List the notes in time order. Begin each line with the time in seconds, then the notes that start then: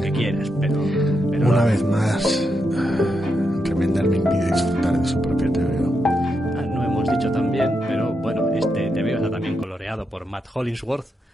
Already playing: G2 G4
0.02 D3
0.15 A3 D4
0.30 G3
0.56 D3
0.69 A3 D4
0.82 G3
0.94 D3 A4
1.09 G3
1.23 A3 D4
1.36 D3
1.48 G2 D5
1.63 G3
1.74 C4 E4
1.89 E3
2.13 G3
2.25 C4 E4 C5
2.39 E3
2.51 G3
2.64 E3
2.75 C4 E4
2.89 G3
2.99 G2 G4
3.13 E3
3.26 C4 E4
3.37 G3
3.64 E3
3.75 C4 E4
3.88 G3
4.02 E3 A4
4.16 G3
4.26 C4 E4 E5
4.40 E3
4.52 F2 F5
4.65 A3
4.77 C4 D4
4.90 C3
5.15 A3
5.29 C4 D4
5.42 C3
5.54 A3
5.67 C3
5.79 C4 D4
5.94 A3
6.05 F2 G5
6.18 C3
6.31 C4 D4
6.44 A3
6.72 C3
6.84 C4 D4
6.96 A3
7.08 C3 F5
7.22 A3
7.35 C4 D4
7.47 C3
7.60 A2 E5
7.74 A3
7.87 C4 E4
7.99 E3
8.26 A3
8.37 C4 E4 D5
8.52 E3
8.62 A3 C5
8.78 E3
8.92 C4 E4
9.04 A3
9.18 A2 A4
9.34 E3
9.46 C4 E4
9.59 A3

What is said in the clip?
que quieras, pero. pero Una vez más, Remender me impide disfrutar de su propio TVO. Ah, no hemos dicho también, pero bueno, este TVO está también coloreado por Matt Hollingsworth,